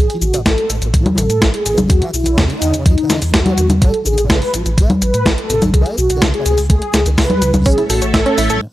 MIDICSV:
0, 0, Header, 1, 6, 480
1, 0, Start_track
1, 0, Tempo, 480000
1, 1899, Time_signature, 4, 2, 24, 8
1, 8613, End_track
2, 0, Start_track
2, 0, Title_t, "String machine"
2, 0, Program_c, 0, 50
2, 7661, Note_on_c, 0, 69, 80
2, 7661, Note_on_c, 0, 76, 93
2, 7662, Note_on_c, 0, 57, 81
2, 7662, Note_on_c, 0, 73, 78
2, 8613, Note_off_c, 0, 57, 0
2, 8613, Note_off_c, 0, 69, 0
2, 8613, Note_off_c, 0, 73, 0
2, 8613, Note_off_c, 0, 76, 0
2, 8613, End_track
3, 0, Start_track
3, 0, Title_t, "Analog polysynth"
3, 0, Program_c, 1, 90
3, 0, Note_on_c, 1, 68, 103
3, 139, Note_off_c, 1, 68, 0
3, 220, Note_on_c, 1, 66, 88
3, 378, Note_off_c, 1, 66, 0
3, 460, Note_on_c, 1, 69, 97
3, 698, Note_off_c, 1, 69, 0
3, 1179, Note_on_c, 1, 69, 98
3, 1417, Note_off_c, 1, 69, 0
3, 1540, Note_on_c, 1, 68, 95
3, 1778, Note_off_c, 1, 68, 0
3, 1898, Note_on_c, 1, 66, 91
3, 2057, Note_off_c, 1, 66, 0
3, 2138, Note_on_c, 1, 64, 96
3, 2377, Note_off_c, 1, 64, 0
3, 2497, Note_on_c, 1, 63, 100
3, 2736, Note_off_c, 1, 63, 0
3, 2859, Note_on_c, 1, 63, 89
3, 3177, Note_off_c, 1, 63, 0
3, 3339, Note_on_c, 1, 66, 92
3, 3657, Note_off_c, 1, 66, 0
3, 3820, Note_on_c, 1, 69, 98
3, 3978, Note_off_c, 1, 69, 0
3, 4060, Note_on_c, 1, 68, 87
3, 4218, Note_off_c, 1, 68, 0
3, 4300, Note_on_c, 1, 71, 98
3, 4538, Note_off_c, 1, 71, 0
3, 5020, Note_on_c, 1, 71, 100
3, 5258, Note_off_c, 1, 71, 0
3, 5380, Note_on_c, 1, 69, 92
3, 5618, Note_off_c, 1, 69, 0
3, 5739, Note_on_c, 1, 68, 92
3, 5898, Note_off_c, 1, 68, 0
3, 5977, Note_on_c, 1, 66, 93
3, 6216, Note_off_c, 1, 66, 0
3, 6339, Note_on_c, 1, 68, 93
3, 6578, Note_off_c, 1, 68, 0
3, 6699, Note_on_c, 1, 68, 91
3, 7017, Note_off_c, 1, 68, 0
3, 7182, Note_on_c, 1, 71, 94
3, 7499, Note_off_c, 1, 71, 0
3, 7658, Note_on_c, 1, 68, 99
3, 7817, Note_off_c, 1, 68, 0
3, 7900, Note_on_c, 1, 66, 89
3, 8058, Note_off_c, 1, 66, 0
3, 8138, Note_on_c, 1, 69, 99
3, 8377, Note_off_c, 1, 69, 0
3, 8613, End_track
4, 0, Start_track
4, 0, Title_t, "Synth arpeggio sound"
4, 0, Program_c, 2, 84
4, 7659, Note_on_c, 2, 61, 99
4, 7734, Note_off_c, 2, 61, 0
4, 7779, Note_on_c, 2, 64, 77
4, 7854, Note_off_c, 2, 64, 0
4, 7899, Note_on_c, 2, 69, 75
4, 7974, Note_off_c, 2, 69, 0
4, 8020, Note_on_c, 2, 73, 73
4, 8094, Note_off_c, 2, 73, 0
4, 8139, Note_on_c, 2, 76, 98
4, 8252, Note_off_c, 2, 76, 0
4, 8260, Note_on_c, 2, 61, 106
4, 8334, Note_off_c, 2, 61, 0
4, 8380, Note_on_c, 2, 64, 96
4, 8454, Note_off_c, 2, 64, 0
4, 8500, Note_on_c, 2, 69, 105
4, 8574, Note_off_c, 2, 69, 0
4, 8613, End_track
5, 0, Start_track
5, 0, Title_t, "Analog synth bass"
5, 0, Program_c, 3, 38
5, 215, Note_on_c, 3, 33, 90
5, 324, Note_off_c, 3, 33, 0
5, 338, Note_on_c, 3, 33, 76
5, 446, Note_off_c, 3, 33, 0
5, 458, Note_on_c, 3, 33, 102
5, 566, Note_off_c, 3, 33, 0
5, 698, Note_on_c, 3, 33, 95
5, 806, Note_off_c, 3, 33, 0
5, 818, Note_on_c, 3, 33, 82
5, 926, Note_off_c, 3, 33, 0
5, 938, Note_on_c, 3, 33, 104
5, 1046, Note_off_c, 3, 33, 0
5, 1179, Note_on_c, 3, 33, 95
5, 1286, Note_off_c, 3, 33, 0
5, 1297, Note_on_c, 3, 45, 79
5, 1405, Note_off_c, 3, 45, 0
5, 1417, Note_on_c, 3, 33, 100
5, 1526, Note_off_c, 3, 33, 0
5, 1656, Note_on_c, 3, 33, 95
5, 1765, Note_off_c, 3, 33, 0
5, 1777, Note_on_c, 3, 33, 80
5, 1885, Note_off_c, 3, 33, 0
5, 1897, Note_on_c, 3, 40, 104
5, 2005, Note_off_c, 3, 40, 0
5, 2136, Note_on_c, 3, 35, 95
5, 2245, Note_off_c, 3, 35, 0
5, 2258, Note_on_c, 3, 35, 79
5, 2366, Note_off_c, 3, 35, 0
5, 2378, Note_on_c, 3, 40, 103
5, 2486, Note_off_c, 3, 40, 0
5, 2616, Note_on_c, 3, 40, 91
5, 2725, Note_off_c, 3, 40, 0
5, 2738, Note_on_c, 3, 40, 82
5, 2846, Note_off_c, 3, 40, 0
5, 2857, Note_on_c, 3, 40, 99
5, 2965, Note_off_c, 3, 40, 0
5, 3100, Note_on_c, 3, 40, 93
5, 3207, Note_off_c, 3, 40, 0
5, 3220, Note_on_c, 3, 40, 86
5, 3327, Note_off_c, 3, 40, 0
5, 3337, Note_on_c, 3, 40, 103
5, 3446, Note_off_c, 3, 40, 0
5, 3579, Note_on_c, 3, 40, 91
5, 3686, Note_off_c, 3, 40, 0
5, 3699, Note_on_c, 3, 40, 81
5, 3806, Note_off_c, 3, 40, 0
5, 3817, Note_on_c, 3, 33, 100
5, 3925, Note_off_c, 3, 33, 0
5, 4058, Note_on_c, 3, 33, 99
5, 4166, Note_off_c, 3, 33, 0
5, 4178, Note_on_c, 3, 33, 77
5, 4286, Note_off_c, 3, 33, 0
5, 4298, Note_on_c, 3, 33, 97
5, 4406, Note_off_c, 3, 33, 0
5, 4538, Note_on_c, 3, 33, 95
5, 4646, Note_off_c, 3, 33, 0
5, 4657, Note_on_c, 3, 33, 86
5, 4766, Note_off_c, 3, 33, 0
5, 4777, Note_on_c, 3, 33, 98
5, 4885, Note_off_c, 3, 33, 0
5, 5019, Note_on_c, 3, 33, 91
5, 5126, Note_off_c, 3, 33, 0
5, 5137, Note_on_c, 3, 45, 79
5, 5245, Note_off_c, 3, 45, 0
5, 5257, Note_on_c, 3, 33, 98
5, 5365, Note_off_c, 3, 33, 0
5, 5496, Note_on_c, 3, 33, 94
5, 5605, Note_off_c, 3, 33, 0
5, 5617, Note_on_c, 3, 33, 79
5, 5725, Note_off_c, 3, 33, 0
5, 5737, Note_on_c, 3, 37, 102
5, 5845, Note_off_c, 3, 37, 0
5, 5978, Note_on_c, 3, 35, 97
5, 6086, Note_off_c, 3, 35, 0
5, 6098, Note_on_c, 3, 35, 80
5, 6206, Note_off_c, 3, 35, 0
5, 6218, Note_on_c, 3, 37, 103
5, 6326, Note_off_c, 3, 37, 0
5, 6458, Note_on_c, 3, 37, 94
5, 6566, Note_off_c, 3, 37, 0
5, 6578, Note_on_c, 3, 37, 81
5, 6686, Note_off_c, 3, 37, 0
5, 6697, Note_on_c, 3, 37, 100
5, 6806, Note_off_c, 3, 37, 0
5, 6937, Note_on_c, 3, 37, 91
5, 7046, Note_off_c, 3, 37, 0
5, 7058, Note_on_c, 3, 37, 82
5, 7166, Note_off_c, 3, 37, 0
5, 7178, Note_on_c, 3, 37, 98
5, 7286, Note_off_c, 3, 37, 0
5, 7418, Note_on_c, 3, 37, 94
5, 7526, Note_off_c, 3, 37, 0
5, 7538, Note_on_c, 3, 37, 78
5, 7646, Note_off_c, 3, 37, 0
5, 7658, Note_on_c, 3, 33, 105
5, 7766, Note_off_c, 3, 33, 0
5, 7897, Note_on_c, 3, 33, 91
5, 8005, Note_off_c, 3, 33, 0
5, 8018, Note_on_c, 3, 33, 76
5, 8126, Note_off_c, 3, 33, 0
5, 8138, Note_on_c, 3, 33, 100
5, 8246, Note_off_c, 3, 33, 0
5, 8378, Note_on_c, 3, 33, 92
5, 8486, Note_off_c, 3, 33, 0
5, 8498, Note_on_c, 3, 33, 86
5, 8606, Note_off_c, 3, 33, 0
5, 8613, End_track
6, 0, Start_track
6, 0, Title_t, "Drums"
6, 99, Note_on_c, 9, 42, 40
6, 199, Note_off_c, 9, 42, 0
6, 218, Note_on_c, 9, 69, 63
6, 318, Note_off_c, 9, 69, 0
6, 338, Note_on_c, 9, 42, 41
6, 338, Note_on_c, 9, 69, 38
6, 438, Note_off_c, 9, 42, 0
6, 438, Note_off_c, 9, 69, 0
6, 458, Note_on_c, 9, 36, 120
6, 459, Note_on_c, 9, 38, 113
6, 459, Note_on_c, 9, 42, 96
6, 459, Note_on_c, 9, 69, 29
6, 558, Note_off_c, 9, 36, 0
6, 559, Note_off_c, 9, 38, 0
6, 559, Note_off_c, 9, 42, 0
6, 559, Note_off_c, 9, 69, 0
6, 579, Note_on_c, 9, 42, 38
6, 679, Note_off_c, 9, 42, 0
6, 699, Note_on_c, 9, 42, 66
6, 699, Note_on_c, 9, 69, 65
6, 799, Note_off_c, 9, 42, 0
6, 799, Note_off_c, 9, 69, 0
6, 818, Note_on_c, 9, 42, 38
6, 818, Note_on_c, 9, 69, 38
6, 918, Note_off_c, 9, 42, 0
6, 918, Note_off_c, 9, 69, 0
6, 938, Note_on_c, 9, 36, 118
6, 939, Note_on_c, 9, 42, 91
6, 939, Note_on_c, 9, 69, 28
6, 1038, Note_off_c, 9, 36, 0
6, 1039, Note_off_c, 9, 42, 0
6, 1039, Note_off_c, 9, 69, 0
6, 1058, Note_on_c, 9, 42, 38
6, 1058, Note_on_c, 9, 63, 73
6, 1158, Note_off_c, 9, 42, 0
6, 1158, Note_off_c, 9, 63, 0
6, 1178, Note_on_c, 9, 42, 67
6, 1178, Note_on_c, 9, 69, 66
6, 1278, Note_off_c, 9, 42, 0
6, 1278, Note_off_c, 9, 69, 0
6, 1298, Note_on_c, 9, 42, 41
6, 1298, Note_on_c, 9, 69, 39
6, 1398, Note_off_c, 9, 42, 0
6, 1398, Note_off_c, 9, 69, 0
6, 1418, Note_on_c, 9, 36, 121
6, 1418, Note_on_c, 9, 38, 115
6, 1418, Note_on_c, 9, 42, 95
6, 1418, Note_on_c, 9, 69, 29
6, 1518, Note_off_c, 9, 36, 0
6, 1518, Note_off_c, 9, 38, 0
6, 1518, Note_off_c, 9, 42, 0
6, 1518, Note_off_c, 9, 69, 0
6, 1538, Note_on_c, 9, 42, 41
6, 1638, Note_off_c, 9, 42, 0
6, 1658, Note_on_c, 9, 42, 64
6, 1658, Note_on_c, 9, 69, 65
6, 1758, Note_off_c, 9, 42, 0
6, 1758, Note_off_c, 9, 69, 0
6, 1778, Note_on_c, 9, 42, 40
6, 1778, Note_on_c, 9, 63, 58
6, 1778, Note_on_c, 9, 69, 38
6, 1878, Note_off_c, 9, 42, 0
6, 1878, Note_off_c, 9, 63, 0
6, 1878, Note_off_c, 9, 69, 0
6, 1898, Note_on_c, 9, 36, 115
6, 1898, Note_on_c, 9, 42, 95
6, 1898, Note_on_c, 9, 69, 27
6, 1998, Note_off_c, 9, 36, 0
6, 1998, Note_off_c, 9, 42, 0
6, 1998, Note_off_c, 9, 69, 0
6, 2018, Note_on_c, 9, 42, 41
6, 2118, Note_off_c, 9, 42, 0
6, 2138, Note_on_c, 9, 69, 66
6, 2238, Note_off_c, 9, 69, 0
6, 2258, Note_on_c, 9, 42, 39
6, 2258, Note_on_c, 9, 69, 38
6, 2358, Note_off_c, 9, 42, 0
6, 2358, Note_off_c, 9, 69, 0
6, 2378, Note_on_c, 9, 36, 121
6, 2378, Note_on_c, 9, 38, 118
6, 2378, Note_on_c, 9, 42, 92
6, 2378, Note_on_c, 9, 69, 27
6, 2478, Note_off_c, 9, 36, 0
6, 2478, Note_off_c, 9, 38, 0
6, 2478, Note_off_c, 9, 42, 0
6, 2478, Note_off_c, 9, 69, 0
6, 2498, Note_on_c, 9, 42, 39
6, 2598, Note_off_c, 9, 42, 0
6, 2618, Note_on_c, 9, 42, 68
6, 2618, Note_on_c, 9, 69, 63
6, 2718, Note_off_c, 9, 42, 0
6, 2718, Note_off_c, 9, 69, 0
6, 2737, Note_on_c, 9, 42, 38
6, 2737, Note_on_c, 9, 69, 35
6, 2837, Note_off_c, 9, 42, 0
6, 2837, Note_off_c, 9, 69, 0
6, 2857, Note_on_c, 9, 36, 123
6, 2857, Note_on_c, 9, 42, 92
6, 2857, Note_on_c, 9, 69, 28
6, 2957, Note_off_c, 9, 36, 0
6, 2957, Note_off_c, 9, 42, 0
6, 2957, Note_off_c, 9, 69, 0
6, 2977, Note_on_c, 9, 42, 39
6, 3077, Note_off_c, 9, 42, 0
6, 3098, Note_on_c, 9, 38, 64
6, 3098, Note_on_c, 9, 42, 66
6, 3098, Note_on_c, 9, 69, 66
6, 3198, Note_off_c, 9, 38, 0
6, 3198, Note_off_c, 9, 42, 0
6, 3198, Note_off_c, 9, 69, 0
6, 3218, Note_on_c, 9, 42, 39
6, 3218, Note_on_c, 9, 69, 37
6, 3318, Note_off_c, 9, 42, 0
6, 3318, Note_off_c, 9, 69, 0
6, 3337, Note_on_c, 9, 38, 119
6, 3337, Note_on_c, 9, 42, 91
6, 3337, Note_on_c, 9, 69, 27
6, 3338, Note_on_c, 9, 36, 120
6, 3437, Note_off_c, 9, 38, 0
6, 3437, Note_off_c, 9, 42, 0
6, 3437, Note_off_c, 9, 69, 0
6, 3438, Note_off_c, 9, 36, 0
6, 3458, Note_on_c, 9, 42, 42
6, 3458, Note_on_c, 9, 63, 76
6, 3558, Note_off_c, 9, 42, 0
6, 3558, Note_off_c, 9, 63, 0
6, 3577, Note_on_c, 9, 42, 69
6, 3577, Note_on_c, 9, 69, 67
6, 3677, Note_off_c, 9, 42, 0
6, 3677, Note_off_c, 9, 69, 0
6, 3698, Note_on_c, 9, 42, 42
6, 3698, Note_on_c, 9, 63, 58
6, 3698, Note_on_c, 9, 69, 36
6, 3798, Note_off_c, 9, 42, 0
6, 3798, Note_off_c, 9, 63, 0
6, 3798, Note_off_c, 9, 69, 0
6, 3818, Note_on_c, 9, 36, 115
6, 3818, Note_on_c, 9, 42, 92
6, 3818, Note_on_c, 9, 69, 28
6, 3918, Note_off_c, 9, 36, 0
6, 3918, Note_off_c, 9, 42, 0
6, 3918, Note_off_c, 9, 69, 0
6, 3938, Note_on_c, 9, 42, 38
6, 4038, Note_off_c, 9, 42, 0
6, 4057, Note_on_c, 9, 69, 64
6, 4157, Note_off_c, 9, 69, 0
6, 4178, Note_on_c, 9, 42, 40
6, 4178, Note_on_c, 9, 69, 35
6, 4278, Note_off_c, 9, 42, 0
6, 4278, Note_off_c, 9, 69, 0
6, 4298, Note_on_c, 9, 36, 127
6, 4298, Note_on_c, 9, 38, 121
6, 4298, Note_on_c, 9, 42, 88
6, 4298, Note_on_c, 9, 69, 27
6, 4398, Note_off_c, 9, 36, 0
6, 4398, Note_off_c, 9, 38, 0
6, 4398, Note_off_c, 9, 42, 0
6, 4398, Note_off_c, 9, 69, 0
6, 4418, Note_on_c, 9, 42, 38
6, 4518, Note_off_c, 9, 42, 0
6, 4538, Note_on_c, 9, 42, 64
6, 4538, Note_on_c, 9, 69, 60
6, 4638, Note_off_c, 9, 42, 0
6, 4638, Note_off_c, 9, 69, 0
6, 4658, Note_on_c, 9, 42, 37
6, 4658, Note_on_c, 9, 69, 37
6, 4758, Note_off_c, 9, 42, 0
6, 4758, Note_off_c, 9, 69, 0
6, 4777, Note_on_c, 9, 36, 123
6, 4778, Note_on_c, 9, 42, 93
6, 4778, Note_on_c, 9, 69, 27
6, 4877, Note_off_c, 9, 36, 0
6, 4878, Note_off_c, 9, 42, 0
6, 4878, Note_off_c, 9, 69, 0
6, 4899, Note_on_c, 9, 42, 38
6, 4899, Note_on_c, 9, 63, 74
6, 4999, Note_off_c, 9, 42, 0
6, 4999, Note_off_c, 9, 63, 0
6, 5019, Note_on_c, 9, 42, 64
6, 5019, Note_on_c, 9, 69, 64
6, 5119, Note_off_c, 9, 42, 0
6, 5119, Note_off_c, 9, 69, 0
6, 5139, Note_on_c, 9, 42, 40
6, 5139, Note_on_c, 9, 69, 38
6, 5239, Note_off_c, 9, 42, 0
6, 5239, Note_off_c, 9, 69, 0
6, 5257, Note_on_c, 9, 36, 120
6, 5260, Note_on_c, 9, 38, 122
6, 5260, Note_on_c, 9, 42, 95
6, 5260, Note_on_c, 9, 69, 28
6, 5357, Note_off_c, 9, 36, 0
6, 5360, Note_off_c, 9, 38, 0
6, 5360, Note_off_c, 9, 42, 0
6, 5360, Note_off_c, 9, 69, 0
6, 5380, Note_on_c, 9, 42, 40
6, 5480, Note_off_c, 9, 42, 0
6, 5499, Note_on_c, 9, 42, 65
6, 5499, Note_on_c, 9, 69, 64
6, 5599, Note_off_c, 9, 42, 0
6, 5599, Note_off_c, 9, 69, 0
6, 5620, Note_on_c, 9, 42, 41
6, 5620, Note_on_c, 9, 63, 62
6, 5620, Note_on_c, 9, 69, 36
6, 5720, Note_off_c, 9, 42, 0
6, 5720, Note_off_c, 9, 63, 0
6, 5720, Note_off_c, 9, 69, 0
6, 5738, Note_on_c, 9, 36, 115
6, 5739, Note_on_c, 9, 42, 84
6, 5739, Note_on_c, 9, 69, 29
6, 5838, Note_off_c, 9, 36, 0
6, 5839, Note_off_c, 9, 42, 0
6, 5839, Note_off_c, 9, 69, 0
6, 5858, Note_on_c, 9, 42, 38
6, 5958, Note_off_c, 9, 42, 0
6, 5978, Note_on_c, 9, 69, 63
6, 6078, Note_off_c, 9, 69, 0
6, 6099, Note_on_c, 9, 42, 40
6, 6099, Note_on_c, 9, 69, 37
6, 6199, Note_off_c, 9, 42, 0
6, 6199, Note_off_c, 9, 69, 0
6, 6218, Note_on_c, 9, 36, 127
6, 6218, Note_on_c, 9, 38, 125
6, 6218, Note_on_c, 9, 42, 91
6, 6218, Note_on_c, 9, 69, 28
6, 6318, Note_off_c, 9, 36, 0
6, 6318, Note_off_c, 9, 38, 0
6, 6318, Note_off_c, 9, 42, 0
6, 6318, Note_off_c, 9, 69, 0
6, 6338, Note_on_c, 9, 42, 38
6, 6438, Note_off_c, 9, 42, 0
6, 6458, Note_on_c, 9, 42, 59
6, 6458, Note_on_c, 9, 69, 62
6, 6558, Note_off_c, 9, 42, 0
6, 6558, Note_off_c, 9, 69, 0
6, 6577, Note_on_c, 9, 42, 38
6, 6577, Note_on_c, 9, 69, 36
6, 6677, Note_off_c, 9, 42, 0
6, 6677, Note_off_c, 9, 69, 0
6, 6698, Note_on_c, 9, 36, 123
6, 6698, Note_on_c, 9, 42, 86
6, 6698, Note_on_c, 9, 69, 28
6, 6798, Note_off_c, 9, 36, 0
6, 6798, Note_off_c, 9, 42, 0
6, 6798, Note_off_c, 9, 69, 0
6, 6818, Note_on_c, 9, 42, 37
6, 6918, Note_off_c, 9, 42, 0
6, 6938, Note_on_c, 9, 38, 64
6, 6938, Note_on_c, 9, 42, 64
6, 6938, Note_on_c, 9, 69, 64
6, 7038, Note_off_c, 9, 38, 0
6, 7038, Note_off_c, 9, 42, 0
6, 7038, Note_off_c, 9, 69, 0
6, 7059, Note_on_c, 9, 42, 39
6, 7059, Note_on_c, 9, 69, 37
6, 7159, Note_off_c, 9, 42, 0
6, 7159, Note_off_c, 9, 69, 0
6, 7178, Note_on_c, 9, 36, 122
6, 7180, Note_on_c, 9, 38, 117
6, 7180, Note_on_c, 9, 42, 91
6, 7180, Note_on_c, 9, 69, 28
6, 7278, Note_off_c, 9, 36, 0
6, 7280, Note_off_c, 9, 38, 0
6, 7280, Note_off_c, 9, 42, 0
6, 7280, Note_off_c, 9, 69, 0
6, 7299, Note_on_c, 9, 42, 39
6, 7299, Note_on_c, 9, 63, 76
6, 7399, Note_off_c, 9, 42, 0
6, 7399, Note_off_c, 9, 63, 0
6, 7418, Note_on_c, 9, 42, 65
6, 7418, Note_on_c, 9, 69, 63
6, 7518, Note_off_c, 9, 42, 0
6, 7518, Note_off_c, 9, 69, 0
6, 7539, Note_on_c, 9, 42, 38
6, 7539, Note_on_c, 9, 63, 62
6, 7539, Note_on_c, 9, 69, 36
6, 7639, Note_off_c, 9, 42, 0
6, 7639, Note_off_c, 9, 63, 0
6, 7639, Note_off_c, 9, 69, 0
6, 7658, Note_on_c, 9, 42, 84
6, 7658, Note_on_c, 9, 69, 29
6, 7659, Note_on_c, 9, 36, 113
6, 7758, Note_off_c, 9, 42, 0
6, 7758, Note_off_c, 9, 69, 0
6, 7759, Note_off_c, 9, 36, 0
6, 7778, Note_on_c, 9, 42, 37
6, 7878, Note_off_c, 9, 42, 0
6, 7898, Note_on_c, 9, 46, 97
6, 7898, Note_on_c, 9, 69, 66
6, 7998, Note_off_c, 9, 46, 0
6, 7998, Note_off_c, 9, 69, 0
6, 8019, Note_on_c, 9, 42, 39
6, 8019, Note_on_c, 9, 69, 39
6, 8119, Note_off_c, 9, 42, 0
6, 8119, Note_off_c, 9, 69, 0
6, 8138, Note_on_c, 9, 36, 121
6, 8139, Note_on_c, 9, 38, 114
6, 8139, Note_on_c, 9, 42, 88
6, 8139, Note_on_c, 9, 69, 28
6, 8238, Note_off_c, 9, 36, 0
6, 8239, Note_off_c, 9, 38, 0
6, 8239, Note_off_c, 9, 42, 0
6, 8239, Note_off_c, 9, 69, 0
6, 8260, Note_on_c, 9, 42, 36
6, 8360, Note_off_c, 9, 42, 0
6, 8379, Note_on_c, 9, 46, 83
6, 8379, Note_on_c, 9, 69, 65
6, 8479, Note_off_c, 9, 46, 0
6, 8479, Note_off_c, 9, 69, 0
6, 8498, Note_on_c, 9, 42, 36
6, 8498, Note_on_c, 9, 69, 39
6, 8598, Note_off_c, 9, 42, 0
6, 8598, Note_off_c, 9, 69, 0
6, 8613, End_track
0, 0, End_of_file